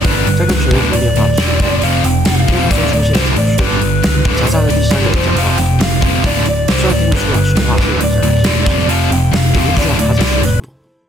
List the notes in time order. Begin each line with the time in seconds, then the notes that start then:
0.04 G1 G2 D3 G3 B4, kick, open hi-hat
0.27 G1 G2 D3, open hi-hat
0.49 C#2 G2 D3, snare, open hi-hat
0.71 D1 D2 A2 D3, kick, open hi-hat
0.92 D1 D2 A2 D5, open hi-hat
1.15 D1 D2 A2, open hi-hat
1.37 E1 D2 A2 D3, snare, open hi-hat
1.60 F1 F2 C3 F3, kick, open hi-hat
1.82 F1 F2 C3 F3 F5, open hi-hat
2.03 F1 F2 C3 G5, open hi-hat
2.25 F1 F2 C3 F5, snare, open hi-hat
2.47 E1 F2 C3 F3, kick, open hi-hat
2.69 D1 D2 A2 D3 D5, kick, open hi-hat
2.92 D1 D2 A2 D5, open hi-hat
3.13 C2 D2 A2 D3 C5, snare, open hi-hat
3.36 A1 D2 A2 D5, open hi-hat
3.58 G1 G2 D3 G3 B4, kick, open hi-hat
3.81 G1 G2 D3, open hi-hat
4.02 C#2 G2 D3, snare, open hi-hat
4.25 D1 D2 A2 D3, kick, open hi-hat
4.47 D1 D2 A2 D5, open hi-hat
4.69 D1 D2 A2, open hi-hat
4.91 G1 D2 A2 D3, snare, open hi-hat
5.13 F1 F2 C3 F3 C5, kick, open hi-hat
5.35 F1 F2 C3 F3 F5, open hi-hat
5.58 F1 F2 C3 G5, open hi-hat
5.79 F1 F2 C3 F5, snare, open hi-hat
6.01 F1 F2 C3 F3, kick, open hi-hat
6.23 D1 D2 A2 D3 D5, kick, open hi-hat
6.45 D1 D2 A2 D5, open hi-hat
6.68 C2 D2 A2 D3 C5, snare, open hi-hat
6.90 D1 D2 A2 D5, open hi-hat
7.12 G1 G2 D3 G3 B4, kick, open hi-hat
7.34 G1 G2 D3, open hi-hat
7.56 C#2 G2 D3, snare, open hi-hat
7.78 D1 D2 A2 D3, kick, open hi-hat
8.00 D1 D2 A2 D5, open hi-hat
8.21 D1 D2 A2, open hi-hat
8.44 E1 D2 A2 D3, snare, open hi-hat
8.66 F1 F2 C3 F3, kick, open hi-hat
8.79 snare
8.88 F1 F2 C3 F3 F5, open hi-hat
9.11 F1 F2 C3 G5, open hi-hat
9.32 F1 F2 C3 F5, snare, open hi-hat
9.53 E1 F2 C3 F3, kick, open hi-hat
9.75 D1 D2 A2 D3 D5, kick, open hi-hat
9.97 D1 D2 A2 D5, open hi-hat
10.17 C2 D2 A2 D3, snare, open hi-hat
10.40 F1 D2 A2, open hi-hat
10.45 B4